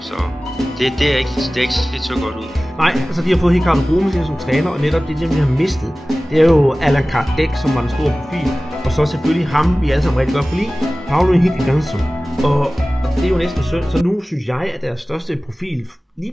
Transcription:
Already playing: E2 G#3 B3 E4
0.04 E2 C#3 B3 E4, snare
0.12 snare
0.19 G#1 E2 B2 D3, kick, snare
0.42 A#5, snare
0.46 B5
0.52 snare
0.58 A1 E2 C#3 E3 G#3 B3 E4, snare, hi-hat pedal
0.83 E2 C#3 B3 E4 G5, snare
0.91 snare
0.97 B1 B2 F#3 A3 C#4 D#4 D5, kick, snare
1.23 B4, snare
1.31 snare
1.36 B1 B2 D#3 G#3 A3 B3 F#4 D5, snare, hi-hat pedal
1.61 B2 G#3 B3 F#4 B4, snare
1.69 snare
1.74 C#2 B2 A3 A#4, kick, snare
1.78 B4
2.01 snare
2.09 snare
2.15 D#2 F#2 B2 G#3, snare, hi-hat pedal
2.40 B2 G#3, snare
2.48 snare
2.55 E2 B2 G#3 B3 E4, kick, snare
2.80 snare
2.88 snare
2.95 E2 C#3 E3 G#3 B3 E4, snare, hi-hat pedal
3.19 E2 C#3, snare
3.27 snare
3.34 B1 E2 B2 D3, kick, snare
3.57 G#3 B3 E4 A#5, snare
3.62 B5
3.73 E2 C#3 E3 G#3 B3 E4, snare, hi-hat pedal
3.98 E2 C#3 B3 E4 G5, snare
4.06 snare
4.13 E2 B2 D5, kick, snare
4.37 G#3 B3 E4 B4, snare
4.52 E2 C#3 E3 G#3 B3 E4 D5, snare, hi-hat pedal
4.77 E2 C#3 B3 E4 B4, snare
4.84 snare
4.89 B1 E2 B2 D3 D#4, kick, snare
4.93 E4
5.16 snare
5.24 snare
5.31 E2 C#3 E3 G#3 B3 E4, snare, hi-hat pedal
5.55 E2 C#3 B3 E4, snare
5.63 snare
5.70 E2 B2, kick, snare
5.95 snare
6.09 E2 C#3 E3 G#3 B3 E4, snare, hi-hat pedal
6.33 E2 C#3 G#3 B3 E4, snare
6.42 snare
6.49 B1 E2 G#2 D3, kick, snare
6.73 snare
6.81 snare
6.86 E2 A2 C#3 G5 A#5, snare, hi-hat pedal
6.90 B5
7.13 E2 C#3 G5 B5, snare
7.20 snare
7.27 B1 B2 F#3 F#5 B5, kick, snare
7.52 D#5 G#5, snare
7.65 B1 B2 D#3 G#3 A3 B3 F#4 D#5 G#5, snare, hi-hat pedal
7.90 B2 G#3 A3 B3 C#4 D#4 F#4 D#5 G#5, snare
7.99 snare
8.05 C#2 F#2 B2 A3 D5 F#5, kick, snare
8.31 D5 F#5, snare
8.38 snare
8.44 D#2 B2 D#3 G#3 A3 B3 F#4 D5 F#5, snare, hi-hat pedal
8.69 B2 G#3 B3 F#4 B4 E5, snare
8.77 snare
8.84 E2 B2 G#3 B3 E4, kick, snare
9.10 snare
9.23 E2 C#3 E3 G#3 B3 E4, snare, hi-hat pedal
9.49 E2 C#3 B3 E4, snare
9.57 snare
9.63 B1 E2 B2 D3, kick, snare
9.88 G#3 B3 E4, snare
9.96 snare
10.02 E2 C#3 E3 G#3 B3 E4, snare, hi-hat pedal
10.27 E2 C#3 B3 E4, snare
10.41 E2 B2, kick, snare, crash
10.66 E3 G#3 B3 G#5, snare
10.74 snare
10.80 E2 C#3 E3 G#3 B3 E4 E5, snare, hi-hat pedal
11.05 E2 C#3 B3 E4 G#5, snare
11.14 G5, snare
11.20 B1 E2 B2 D3 G#5, kick, snare
11.45 E5, snare
11.59 E2 C#3 E3 G#3 B3 E4 G#5, snare, hi-hat pedal
11.84 E2 C#3 B3 E4 E5, snare
11.92 snare
11.98 E2 B2 E3 G#3 B3, kick, snare
12.24 snare
12.32 snare
12.38 E2 C#3 E3 G#3 B3 E4, snare, hi-hat pedal
12.62 E2 C#3 B3 E4, snare
12.71 snare
12.77 B1 E2 B2 D3 E5, kick, snare
13.03 C#5, snare
13.10 snare
13.16 E2 C#3 E3 G#3 B3 E4 E5, snare, hi-hat pedal
13.41 E2 C#3 B3 E4 D#5, snare
13.49 snare
13.56 B1 B2 F#3, kick, snare
13.81 D#3 C#4 A4, snare
13.96 B2 D#3 G#3 A3 B3 F#4, snare, hi-hat pedal

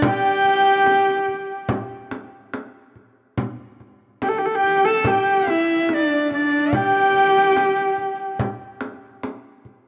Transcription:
0.02 G5, frame drum
0.07 G4
0.44 frame drum
0.86 frame drum
1.28 frame drum
1.69 frame drum
2.11 frame drum
2.54 frame drum
2.96 frame drum
3.38 frame drum
3.80 frame drum
4.22 G4, frame drum
4.29 A4
4.39 G4
4.46 A4
4.54 G4 G5
4.64 frame drum
4.85 A4 A5
5.04 G4 A5, frame drum
5.11 G5
5.47 E4 E5, frame drum
5.89 D4 E5, frame drum
5.94 D5
6.31 D4 D5, frame drum
6.73 G4 G5, frame drum
7.14 frame drum
7.56 frame drum
7.98 frame drum
8.39 frame drum
8.81 frame drum
9.23 frame drum
9.65 frame drum

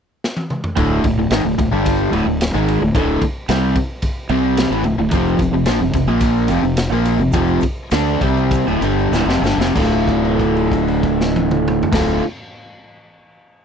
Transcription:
0.24 snare
0.37 high tom
0.50 mid tom
0.64 floor tom
0.76 D1 D2 A2 D3, kick, ride
1.04 D1 D2 A2, kick, ride
1.18 D1 D2 A2
1.31 G#1 G#2 D#3, snare, ride
1.45 D1 D2 A2
1.58 D1 D2 A2, kick, ride
1.72 G1 G2 D3 G3
1.86 kick, ride
2.12 D1 D2 A2, ride
2.26 D1 D2 A2
2.41 snare, ride
2.54 G#1 G#2 D#3 G#3
2.68 ride
2.81 D1 D2 A2
2.94 D1 D2 A2 D3, kick, ride
3.22 muted fingered electric bass stroke, muted overdriven electric guitar stroke, kick, ride
3.49 C2 C3 G3 C4, snare, ride
3.76 kick, ride
4.02 kick, ride
4.29 C2 C3 G3 C4, ride
4.57 snare, ride
4.70 A1 A2 E3
4.83 D1 D2 A2, ride
4.97 D1 D2 A2
5.11 F1 F2 C3 F3, kick, ride, shaker
5.28 shaker
5.39 F1 F2 C3, kick, ride, shaker
5.53 F1 F2 C3
5.66 A#1 A#2 F3, snare, ride, shaker
5.81 F1 F2 C3
5.93 F1 F2 C3, kick, ride, shaker
6.08 A#1 A#2 F3 A#3, shaker
6.21 kick, ride, shaker
6.36 shaker
6.48 F1 F2 C3, ride, shaker
6.62 F1 F2 C3, shaker
6.77 snare, ride, shaker
6.90 A#1 A#2 F3 A#3, shaker
7.05 ride, shaker
7.19 F1 F2 C3, shaker
7.32 F1 F2 C3 F3, kick, ride, shaker
7.47 shaker
7.60 muted fingered electric bass stroke, muted overdriven electric guitar stroke, kick, ride, shaker
7.75 shaker
7.91 D2 D3 A3 D4, snare, ride, shaker
8.06 shaker
8.21 C2 C3 G3 C4, kick, ride, shaker
8.37 shaker
8.51 kick, ride, shaker
8.66 D1 D2 A2, shaker
8.81 G1 G2 D3 G3, ride, shaker
8.98 shaker
9.12 D1 D2 A2, snare, shaker
9.26 F1 F2 C3, snare, shaker
9.42 G1 G2 D3, shaker
9.46 snare
9.58 F1 F2 C3, snare, shaker
9.75 D1 D2 A2 D3, kick, crash, shaker
9.79 A3 F4
10.08 kick, crash
10.25 crash
10.39 kick, crash
10.57 crash
10.72 kick, crash
10.88 crash
11.03 kick, crash
11.21 snare
11.36 high tom
11.51 mid tom
11.68 mid tom
11.83 floor tom
11.92 D1 D2 A2 D3 A3, kick, snare, crash
11.96 F4

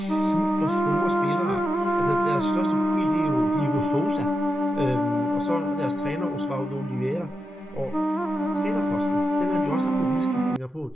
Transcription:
Already playing: G3
0.09 D#4
0.69 F4
1.48 G4
1.56 F4
1.67 D#4
1.76 F4
1.85 F4
2.42 D#4
3.59 D4
7.34 G3
7.93 D#4
8.18 F4
8.26 D#4
8.38 D4
8.47 D#4
8.54 D4
9.72 C4
10.32 B3

